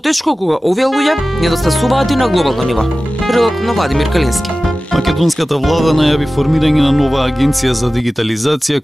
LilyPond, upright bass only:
\new Staff \with { instrumentName = "Upright bass" } { \clef bass \time 4/4 \key f \minor \tempo 4 = 209 r1 | f,,4. c,4. g,,4~ | g,,4. c,4. f,4~ | f,4. c,4. f,4 |
f,8 r8 f,8 f,8 r4. f,8 | f,,1~ | f,,1 | }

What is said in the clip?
тешко кога овие луѓе недостасуваат и на глобално ниво. Прилог на Владимир Калински. Македонската влада најави формирање на нова агенција за дигитализација